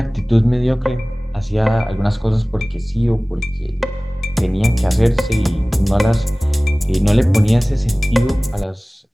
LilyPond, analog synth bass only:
\new Staff \with { instrumentName = "Analog synth bass" } { \clef bass \time 4/4 \key b \minor \tempo 4 = 111 e,,1 | fis,,1 | r8 b,,8. fis,,8 b,,8. b,,8. g,,8 d,16~ | d,8 g,,8. g,8 g,,8. g,,8. g,,8 e,,16 | }